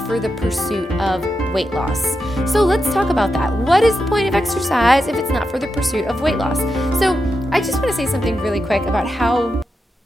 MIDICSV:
0, 0, Header, 1, 4, 480
1, 0, Start_track
1, 0, Key_signature, -1, "major"
1, 0, Tempo, 325556
1, 607, Time_signature, 12, 3, 24, 8
1, 14190, End_track
2, 0, Start_track
2, 0, Title_t, "Kora"
2, 0, Program_c, 0, 46
2, 0, Note_on_c, 0, 48, 75
2, 0, Note_on_c, 0, 62, 67
2, 0, Note_on_c, 0, 67, 62
2, 0, Note_on_c, 0, 69, 59
2, 142, Note_on_c, 0, 64, 77
2, 154, Note_off_c, 0, 69, 0
2, 372, Note_on_c, 0, 69, 57
2, 445, Note_off_c, 0, 62, 0
2, 615, Note_on_c, 0, 53, 80
2, 681, Note_off_c, 0, 48, 0
2, 704, Note_off_c, 0, 64, 0
2, 842, Note_off_c, 0, 67, 0
2, 848, Note_on_c, 0, 67, 64
2, 1086, Note_on_c, 0, 74, 68
2, 1313, Note_off_c, 0, 53, 0
2, 1331, Note_on_c, 0, 53, 75
2, 1574, Note_on_c, 0, 70, 56
2, 1663, Note_off_c, 0, 69, 0
2, 1810, Note_on_c, 0, 69, 76
2, 2056, Note_on_c, 0, 72, 64
2, 2528, Note_off_c, 0, 69, 0
2, 2534, Note_on_c, 0, 69, 77
2, 2623, Note_off_c, 0, 70, 0
2, 2720, Note_off_c, 0, 74, 0
2, 2763, Note_off_c, 0, 72, 0
2, 2769, Note_on_c, 0, 72, 68
2, 2930, Note_off_c, 0, 67, 0
2, 2998, Note_off_c, 0, 69, 0
2, 3004, Note_on_c, 0, 69, 70
2, 3245, Note_on_c, 0, 74, 65
2, 3494, Note_on_c, 0, 48, 76
2, 3556, Note_off_c, 0, 53, 0
2, 3738, Note_on_c, 0, 62, 66
2, 3967, Note_off_c, 0, 69, 0
2, 3972, Note_on_c, 0, 69, 66
2, 4182, Note_off_c, 0, 48, 0
2, 4200, Note_on_c, 0, 48, 76
2, 4446, Note_on_c, 0, 65, 61
2, 4520, Note_off_c, 0, 72, 0
2, 4682, Note_on_c, 0, 64, 84
2, 4879, Note_off_c, 0, 74, 0
2, 4930, Note_on_c, 0, 67, 73
2, 5399, Note_off_c, 0, 64, 0
2, 5405, Note_on_c, 0, 64, 79
2, 5493, Note_off_c, 0, 65, 0
2, 5644, Note_off_c, 0, 67, 0
2, 5649, Note_on_c, 0, 67, 70
2, 5886, Note_off_c, 0, 64, 0
2, 5892, Note_on_c, 0, 64, 81
2, 5915, Note_off_c, 0, 69, 0
2, 6141, Note_on_c, 0, 69, 60
2, 6214, Note_off_c, 0, 62, 0
2, 6370, Note_on_c, 0, 53, 84
2, 6431, Note_off_c, 0, 48, 0
2, 6459, Note_off_c, 0, 64, 0
2, 6601, Note_off_c, 0, 67, 0
2, 6607, Note_on_c, 0, 67, 66
2, 6848, Note_on_c, 0, 74, 69
2, 7072, Note_off_c, 0, 53, 0
2, 7089, Note_on_c, 0, 53, 75
2, 7337, Note_on_c, 0, 70, 57
2, 7425, Note_off_c, 0, 69, 0
2, 7565, Note_on_c, 0, 69, 83
2, 7808, Note_on_c, 0, 72, 71
2, 8278, Note_off_c, 0, 69, 0
2, 8284, Note_on_c, 0, 69, 85
2, 8373, Note_off_c, 0, 70, 0
2, 8481, Note_off_c, 0, 74, 0
2, 8510, Note_off_c, 0, 72, 0
2, 8516, Note_on_c, 0, 72, 68
2, 8689, Note_off_c, 0, 67, 0
2, 8751, Note_off_c, 0, 69, 0
2, 8757, Note_on_c, 0, 69, 70
2, 8988, Note_on_c, 0, 74, 62
2, 9231, Note_on_c, 0, 48, 78
2, 9310, Note_off_c, 0, 53, 0
2, 9467, Note_on_c, 0, 62, 67
2, 9706, Note_off_c, 0, 69, 0
2, 9712, Note_on_c, 0, 69, 65
2, 9928, Note_off_c, 0, 48, 0
2, 9946, Note_on_c, 0, 48, 74
2, 10191, Note_on_c, 0, 65, 59
2, 10267, Note_off_c, 0, 72, 0
2, 10433, Note_on_c, 0, 64, 79
2, 10622, Note_off_c, 0, 74, 0
2, 11151, Note_off_c, 0, 64, 0
2, 11157, Note_on_c, 0, 64, 77
2, 11246, Note_off_c, 0, 65, 0
2, 11393, Note_on_c, 0, 67, 67
2, 11629, Note_off_c, 0, 64, 0
2, 11635, Note_on_c, 0, 64, 72
2, 11655, Note_off_c, 0, 69, 0
2, 11882, Note_on_c, 0, 69, 59
2, 11943, Note_off_c, 0, 62, 0
2, 12121, Note_on_c, 0, 53, 79
2, 12194, Note_off_c, 0, 48, 0
2, 12209, Note_off_c, 0, 64, 0
2, 12357, Note_on_c, 0, 74, 62
2, 12845, Note_on_c, 0, 60, 77
2, 13081, Note_off_c, 0, 67, 0
2, 13086, Note_on_c, 0, 67, 54
2, 13561, Note_on_c, 0, 65, 82
2, 13791, Note_off_c, 0, 74, 0
2, 13797, Note_on_c, 0, 74, 67
2, 13825, Note_off_c, 0, 69, 0
2, 14190, Note_off_c, 0, 53, 0
2, 14190, Note_off_c, 0, 60, 0
2, 14190, Note_off_c, 0, 65, 0
2, 14190, Note_off_c, 0, 67, 0
2, 14190, Note_off_c, 0, 74, 0
2, 14190, End_track
3, 0, Start_track
3, 0, Title_t, "Upright bass"
3, 0, Program_c, 1, 32
3, 0, Note_on_c, 1, 36, 87
3, 258, Note_off_c, 1, 36, 0
3, 378, Note_on_c, 1, 43, 79
3, 556, Note_off_c, 1, 43, 0
3, 612, Note_on_c, 1, 41, 102
3, 1157, Note_off_c, 1, 41, 0
3, 1336, Note_on_c, 1, 41, 82
3, 1696, Note_off_c, 1, 41, 0
3, 1824, Note_on_c, 1, 41, 75
3, 1999, Note_off_c, 1, 41, 0
3, 2056, Note_on_c, 1, 41, 83
3, 2416, Note_off_c, 1, 41, 0
3, 2538, Note_on_c, 1, 36, 79
3, 2715, Note_off_c, 1, 36, 0
3, 2785, Note_on_c, 1, 41, 82
3, 3140, Note_off_c, 1, 41, 0
3, 3264, Note_on_c, 1, 36, 94
3, 3438, Note_off_c, 1, 36, 0
3, 3483, Note_on_c, 1, 36, 106
3, 4028, Note_off_c, 1, 36, 0
3, 4207, Note_on_c, 1, 36, 83
3, 4569, Note_off_c, 1, 36, 0
3, 4691, Note_on_c, 1, 36, 73
3, 4869, Note_off_c, 1, 36, 0
3, 4945, Note_on_c, 1, 36, 77
3, 5300, Note_off_c, 1, 36, 0
3, 5419, Note_on_c, 1, 43, 72
3, 5593, Note_off_c, 1, 43, 0
3, 5649, Note_on_c, 1, 36, 91
3, 6009, Note_off_c, 1, 36, 0
3, 6141, Note_on_c, 1, 43, 93
3, 6314, Note_off_c, 1, 43, 0
3, 6380, Note_on_c, 1, 41, 106
3, 6918, Note_off_c, 1, 41, 0
3, 7088, Note_on_c, 1, 41, 89
3, 7448, Note_off_c, 1, 41, 0
3, 7566, Note_on_c, 1, 41, 81
3, 7745, Note_off_c, 1, 41, 0
3, 7801, Note_on_c, 1, 41, 89
3, 8164, Note_off_c, 1, 41, 0
3, 8275, Note_on_c, 1, 36, 72
3, 8458, Note_off_c, 1, 36, 0
3, 8505, Note_on_c, 1, 41, 89
3, 8874, Note_off_c, 1, 41, 0
3, 9000, Note_on_c, 1, 38, 88
3, 9181, Note_off_c, 1, 38, 0
3, 9244, Note_on_c, 1, 36, 110
3, 9789, Note_off_c, 1, 36, 0
3, 9956, Note_on_c, 1, 36, 81
3, 10321, Note_off_c, 1, 36, 0
3, 10437, Note_on_c, 1, 36, 80
3, 10619, Note_off_c, 1, 36, 0
3, 10683, Note_on_c, 1, 36, 90
3, 11046, Note_off_c, 1, 36, 0
3, 11165, Note_on_c, 1, 43, 71
3, 11345, Note_off_c, 1, 43, 0
3, 11412, Note_on_c, 1, 36, 87
3, 11772, Note_off_c, 1, 36, 0
3, 11896, Note_on_c, 1, 43, 83
3, 12072, Note_off_c, 1, 43, 0
3, 12128, Note_on_c, 1, 41, 90
3, 12615, Note_on_c, 1, 53, 86
3, 12638, Note_off_c, 1, 41, 0
3, 12864, Note_on_c, 1, 41, 90
3, 12886, Note_off_c, 1, 53, 0
3, 13038, Note_off_c, 1, 41, 0
3, 13583, Note_on_c, 1, 41, 85
3, 13758, Note_off_c, 1, 41, 0
3, 14190, End_track
4, 0, Start_track
4, 0, Title_t, "Djembe"
4, 131, Note_on_c, 9, 62, 53
4, 279, Note_off_c, 9, 62, 0
4, 379, Note_on_c, 9, 62, 51
4, 526, Note_off_c, 9, 62, 0
4, 609, Note_on_c, 9, 62, 23
4, 609, Note_on_c, 9, 64, 65
4, 757, Note_off_c, 9, 62, 0
4, 757, Note_off_c, 9, 64, 0
4, 969, Note_on_c, 9, 62, 50
4, 969, Note_on_c, 9, 63, 52
4, 1116, Note_off_c, 9, 62, 0
4, 1116, Note_off_c, 9, 63, 0
4, 1322, Note_on_c, 9, 62, 23
4, 1322, Note_on_c, 9, 64, 78
4, 1470, Note_off_c, 9, 62, 0
4, 1470, Note_off_c, 9, 64, 0
4, 1568, Note_on_c, 9, 62, 73
4, 1692, Note_on_c, 9, 63, 60
4, 1716, Note_off_c, 9, 62, 0
4, 1839, Note_off_c, 9, 63, 0
4, 1927, Note_on_c, 9, 62, 24
4, 2049, Note_on_c, 9, 64, 69
4, 2074, Note_off_c, 9, 62, 0
4, 2161, Note_on_c, 9, 62, 60
4, 2197, Note_off_c, 9, 64, 0
4, 2308, Note_off_c, 9, 62, 0
4, 2405, Note_on_c, 9, 62, 23
4, 2405, Note_on_c, 9, 63, 57
4, 2552, Note_off_c, 9, 62, 0
4, 2552, Note_off_c, 9, 63, 0
4, 2648, Note_on_c, 9, 62, 24
4, 2765, Note_off_c, 9, 62, 0
4, 2765, Note_on_c, 9, 62, 71
4, 2765, Note_on_c, 9, 64, 69
4, 2913, Note_off_c, 9, 62, 0
4, 2913, Note_off_c, 9, 64, 0
4, 3007, Note_on_c, 9, 62, 25
4, 3135, Note_off_c, 9, 62, 0
4, 3135, Note_on_c, 9, 62, 24
4, 3135, Note_on_c, 9, 63, 57
4, 3282, Note_off_c, 9, 62, 0
4, 3282, Note_off_c, 9, 63, 0
4, 3369, Note_on_c, 9, 62, 55
4, 3486, Note_off_c, 9, 62, 0
4, 3486, Note_on_c, 9, 62, 25
4, 3486, Note_on_c, 9, 64, 76
4, 3634, Note_off_c, 9, 62, 0
4, 3634, Note_off_c, 9, 64, 0
4, 3848, Note_on_c, 9, 62, 55
4, 3848, Note_on_c, 9, 63, 58
4, 3995, Note_off_c, 9, 62, 0
4, 3995, Note_off_c, 9, 63, 0
4, 4213, Note_on_c, 9, 62, 25
4, 4213, Note_on_c, 9, 64, 66
4, 4361, Note_off_c, 9, 62, 0
4, 4361, Note_off_c, 9, 64, 0
4, 4453, Note_on_c, 9, 62, 71
4, 4567, Note_on_c, 9, 63, 55
4, 4600, Note_off_c, 9, 62, 0
4, 4714, Note_off_c, 9, 63, 0
4, 4824, Note_on_c, 9, 62, 23
4, 4946, Note_on_c, 9, 64, 70
4, 4971, Note_off_c, 9, 62, 0
4, 5060, Note_on_c, 9, 62, 57
4, 5094, Note_off_c, 9, 64, 0
4, 5207, Note_off_c, 9, 62, 0
4, 5303, Note_on_c, 9, 62, 21
4, 5303, Note_on_c, 9, 63, 53
4, 5450, Note_off_c, 9, 62, 0
4, 5450, Note_off_c, 9, 63, 0
4, 5553, Note_on_c, 9, 62, 23
4, 5655, Note_off_c, 9, 62, 0
4, 5655, Note_on_c, 9, 62, 66
4, 5655, Note_on_c, 9, 64, 69
4, 5803, Note_off_c, 9, 62, 0
4, 5803, Note_off_c, 9, 64, 0
4, 6015, Note_on_c, 9, 62, 24
4, 6015, Note_on_c, 9, 63, 54
4, 6163, Note_off_c, 9, 62, 0
4, 6163, Note_off_c, 9, 63, 0
4, 6256, Note_on_c, 9, 62, 55
4, 6368, Note_off_c, 9, 62, 0
4, 6368, Note_on_c, 9, 62, 22
4, 6368, Note_on_c, 9, 64, 67
4, 6516, Note_off_c, 9, 62, 0
4, 6516, Note_off_c, 9, 64, 0
4, 6726, Note_on_c, 9, 62, 52
4, 6726, Note_on_c, 9, 63, 52
4, 6873, Note_off_c, 9, 62, 0
4, 6873, Note_off_c, 9, 63, 0
4, 7081, Note_on_c, 9, 62, 23
4, 7081, Note_on_c, 9, 64, 68
4, 7228, Note_off_c, 9, 62, 0
4, 7228, Note_off_c, 9, 64, 0
4, 7321, Note_on_c, 9, 62, 69
4, 7442, Note_on_c, 9, 63, 58
4, 7469, Note_off_c, 9, 62, 0
4, 7589, Note_off_c, 9, 63, 0
4, 7692, Note_on_c, 9, 62, 23
4, 7800, Note_on_c, 9, 64, 75
4, 7839, Note_off_c, 9, 62, 0
4, 7924, Note_on_c, 9, 62, 54
4, 7947, Note_off_c, 9, 64, 0
4, 8072, Note_off_c, 9, 62, 0
4, 8166, Note_on_c, 9, 62, 20
4, 8313, Note_off_c, 9, 62, 0
4, 8401, Note_on_c, 9, 62, 23
4, 8511, Note_off_c, 9, 62, 0
4, 8511, Note_on_c, 9, 62, 68
4, 8511, Note_on_c, 9, 64, 72
4, 8658, Note_off_c, 9, 62, 0
4, 8658, Note_off_c, 9, 64, 0
4, 8751, Note_on_c, 9, 62, 22
4, 8880, Note_on_c, 9, 63, 51
4, 8898, Note_off_c, 9, 62, 0
4, 9027, Note_off_c, 9, 63, 0
4, 9125, Note_on_c, 9, 62, 57
4, 9236, Note_off_c, 9, 62, 0
4, 9236, Note_on_c, 9, 62, 24
4, 9236, Note_on_c, 9, 64, 72
4, 9383, Note_off_c, 9, 62, 0
4, 9383, Note_off_c, 9, 64, 0
4, 9481, Note_on_c, 9, 62, 24
4, 9602, Note_off_c, 9, 62, 0
4, 9602, Note_on_c, 9, 62, 52
4, 9602, Note_on_c, 9, 63, 59
4, 9749, Note_off_c, 9, 62, 0
4, 9749, Note_off_c, 9, 63, 0
4, 9959, Note_on_c, 9, 62, 25
4, 9959, Note_on_c, 9, 64, 72
4, 10106, Note_off_c, 9, 62, 0
4, 10106, Note_off_c, 9, 64, 0
4, 10205, Note_on_c, 9, 62, 74
4, 10327, Note_on_c, 9, 63, 55
4, 10352, Note_off_c, 9, 62, 0
4, 10474, Note_off_c, 9, 63, 0
4, 10560, Note_on_c, 9, 62, 25
4, 10678, Note_off_c, 9, 62, 0
4, 10678, Note_on_c, 9, 62, 21
4, 10678, Note_on_c, 9, 64, 74
4, 10795, Note_off_c, 9, 62, 0
4, 10795, Note_on_c, 9, 62, 57
4, 10825, Note_off_c, 9, 64, 0
4, 10943, Note_off_c, 9, 62, 0
4, 11032, Note_on_c, 9, 62, 23
4, 11032, Note_on_c, 9, 63, 63
4, 11179, Note_off_c, 9, 62, 0
4, 11179, Note_off_c, 9, 63, 0
4, 11404, Note_on_c, 9, 62, 76
4, 11404, Note_on_c, 9, 64, 67
4, 11552, Note_off_c, 9, 62, 0
4, 11552, Note_off_c, 9, 64, 0
4, 11641, Note_on_c, 9, 62, 23
4, 11766, Note_off_c, 9, 62, 0
4, 11766, Note_on_c, 9, 62, 24
4, 11766, Note_on_c, 9, 63, 60
4, 11913, Note_off_c, 9, 62, 0
4, 11913, Note_off_c, 9, 63, 0
4, 12012, Note_on_c, 9, 62, 66
4, 12137, Note_on_c, 9, 64, 71
4, 12160, Note_off_c, 9, 62, 0
4, 12248, Note_on_c, 9, 63, 53
4, 12284, Note_off_c, 9, 64, 0
4, 12376, Note_on_c, 9, 62, 22
4, 12395, Note_off_c, 9, 63, 0
4, 12492, Note_off_c, 9, 62, 0
4, 12492, Note_on_c, 9, 62, 53
4, 12608, Note_on_c, 9, 64, 66
4, 12639, Note_off_c, 9, 62, 0
4, 12737, Note_on_c, 9, 62, 19
4, 12756, Note_off_c, 9, 64, 0
4, 12884, Note_off_c, 9, 62, 0
4, 12979, Note_on_c, 9, 62, 20
4, 12979, Note_on_c, 9, 63, 56
4, 13093, Note_on_c, 9, 64, 70
4, 13126, Note_off_c, 9, 62, 0
4, 13126, Note_off_c, 9, 63, 0
4, 13221, Note_on_c, 9, 62, 22
4, 13241, Note_off_c, 9, 64, 0
4, 13328, Note_off_c, 9, 62, 0
4, 13328, Note_on_c, 9, 62, 20
4, 13328, Note_on_c, 9, 63, 70
4, 13475, Note_off_c, 9, 62, 0
4, 13475, Note_off_c, 9, 63, 0
4, 13574, Note_on_c, 9, 64, 69
4, 13697, Note_on_c, 9, 62, 55
4, 13697, Note_on_c, 9, 63, 57
4, 13722, Note_off_c, 9, 64, 0
4, 13845, Note_off_c, 9, 62, 0
4, 13845, Note_off_c, 9, 63, 0
4, 13947, Note_on_c, 9, 62, 22
4, 14061, Note_off_c, 9, 62, 0
4, 14061, Note_on_c, 9, 62, 22
4, 14061, Note_on_c, 9, 63, 69
4, 14061, Note_on_c, 9, 64, 68
4, 14190, Note_off_c, 9, 62, 0
4, 14190, Note_off_c, 9, 63, 0
4, 14190, Note_off_c, 9, 64, 0
4, 14190, End_track
0, 0, End_of_file